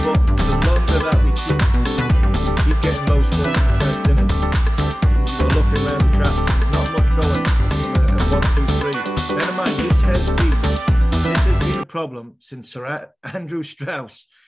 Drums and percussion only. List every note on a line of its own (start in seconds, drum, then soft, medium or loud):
0.03 closed hi-hat soft
0.03 tambourine soft
0.15 kick loud
0.15 closed hi-hat medium
0.15 tambourine soft
0.27 closed hi-hat soft
0.27 high conga medium
0.39 clap soft
0.39 open hi-hat loud
0.39 tambourine medium
0.39 low conga medium
0.51 closed hi-hat soft
0.51 tambourine soft
0.63 kick loud
0.63 clap loud
0.63 closed hi-hat medium
0.63 tambourine soft
0.76 cross-stick medium
0.76 tambourine soft
0.88 open hi-hat loud
0.88 tambourine medium
1.00 cross-stick medium
1.00 closed hi-hat medium
1.00 tambourine soft
1.12 kick loud
1.12 closed hi-hat medium
1.12 tambourine soft
1.25 tambourine soft
1.36 open hi-hat loud
1.36 tambourine medium
1.49 closed hi-hat medium
1.49 tambourine soft
1.61 kick loud
1.61 clap loud
1.61 closed hi-hat medium
1.61 tambourine medium
1.74 closed hi-hat soft
1.74 tambourine soft
1.85 cross-stick medium
1.85 open hi-hat loud
1.85 tambourine medium
1.98 closed hi-hat soft
1.98 tambourine soft
1.98 high conga medium
2.10 kick loud
2.10 closed hi-hat medium
2.10 tambourine medium
2.34 open hi-hat loud
2.34 tambourine medium
2.34 low conga medium
2.47 closed hi-hat medium
2.47 tambourine soft
2.58 kick loud
2.58 clap loud
2.58 closed hi-hat medium
2.58 tambourine medium
2.71 cross-stick medium
2.71 tambourine soft
2.83 open hi-hat loud
2.83 tambourine medium
2.95 closed hi-hat medium
2.95 tambourine soft
3.07 kick loud
3.07 closed hi-hat medium
3.07 tambourine medium
3.20 tambourine soft
3.31 open hi-hat loud
3.31 tambourine medium
3.44 closed hi-hat medium
3.44 tambourine soft
3.56 kick loud
3.56 clap loud
3.56 closed hi-hat medium
3.56 tambourine soft
3.80 cross-stick medium
3.80 open hi-hat loud
3.80 tambourine medium
3.93 closed hi-hat soft
3.93 tambourine soft
4.04 kick loud
4.04 closed hi-hat medium
4.04 tambourine medium
4.17 high conga medium
4.29 open hi-hat loud
4.29 tambourine loud
4.29 low conga medium
4.42 closed hi-hat medium
4.42 tambourine soft
4.53 kick loud
4.53 clap loud
4.53 closed hi-hat medium
4.53 tambourine soft
4.67 cross-stick medium
4.67 tambourine soft
4.77 open hi-hat loud
4.77 tambourine medium
4.91 closed hi-hat medium
4.91 tambourine soft
5.02 kick loud
5.02 closed hi-hat medium
5.02 tambourine medium
5.15 tambourine soft
5.27 open hi-hat loud
5.27 tambourine medium
5.40 closed hi-hat medium
5.40 tambourine soft
5.51 kick loud
5.51 clap loud
5.51 closed hi-hat medium
5.51 tambourine medium
5.76 cross-stick medium
5.76 open hi-hat loud
5.76 tambourine loud
5.88 closed hi-hat medium
5.88 tambourine soft
5.88 high conga medium
5.99 kick loud
5.99 closed hi-hat medium
5.99 tambourine medium
6.24 open hi-hat loud
6.24 tambourine medium
6.24 low conga medium
6.37 closed hi-hat medium
6.37 tambourine soft
6.49 kick loud
6.49 clap loud
6.49 closed hi-hat medium
6.49 tambourine medium
6.61 cross-stick medium
6.61 tambourine soft
6.73 open hi-hat loud
6.73 tambourine loud
6.86 closed hi-hat medium
6.86 tambourine soft
6.97 kick loud
6.97 closed hi-hat medium
6.97 tambourine soft
7.11 tambourine soft
7.21 open hi-hat loud
7.21 tambourine loud
7.35 closed hi-hat medium
7.35 tambourine soft
7.46 kick loud
7.46 clap loud
7.46 closed hi-hat medium
7.46 tambourine medium
7.71 cross-stick medium
7.71 open hi-hat loud
7.71 tambourine loud
7.83 closed hi-hat medium
7.83 tambourine soft
7.95 kick loud
7.95 closed hi-hat medium
7.95 tambourine medium
8.08 closed hi-hat soft
8.08 tambourine soft
8.08 high conga medium
8.19 clap soft
8.19 open hi-hat loud
8.19 tambourine loud
8.19 low conga medium
8.32 closed hi-hat medium
8.32 tambourine soft
8.44 kick loud
8.44 clap loud
8.44 closed hi-hat medium
8.44 tambourine medium
8.56 cross-stick medium
8.56 closed hi-hat soft
8.56 tambourine soft
8.67 open hi-hat loud
8.67 tambourine loud
8.81 cross-stick medium
8.81 closed hi-hat medium
8.81 tambourine soft
8.93 closed hi-hat medium
8.93 tambourine medium
9.06 closed hi-hat soft
9.06 tambourine soft
9.17 open hi-hat loud
9.17 tambourine loud
9.17 high conga medium
9.30 closed hi-hat medium
9.30 tambourine soft
9.41 clap loud
9.41 closed hi-hat medium
9.41 tambourine medium
9.54 tambourine soft
9.66 snare medium
9.66 open hi-hat loud
9.66 tambourine loud
9.78 snare medium
9.78 closed hi-hat medium
9.78 tambourine soft
9.78 high conga medium
9.90 kick loud
9.90 closed hi-hat medium
9.90 tambourine medium
10.14 open hi-hat loud
10.14 tambourine loud
10.14 low conga medium
10.27 closed hi-hat medium
10.27 tambourine soft
10.39 kick loud
10.39 clap loud
10.39 closed hi-hat medium
10.39 tambourine medium
10.52 cross-stick medium
10.52 tambourine soft
10.64 open hi-hat loud
10.64 tambourine loud
10.76 closed hi-hat medium
10.76 tambourine soft
10.88 kick loud
10.88 closed hi-hat medium
10.88 tambourine medium
11.01 tambourine soft
11.12 open hi-hat loud
11.12 tambourine medium
11.25 closed hi-hat medium
11.25 tambourine soft
11.36 kick loud
11.36 clap loud
11.36 closed hi-hat medium
11.36 tambourine medium
11.61 cross-stick medium
11.61 open hi-hat loud
11.61 tambourine loud
11.74 closed hi-hat medium
11.74 tambourine soft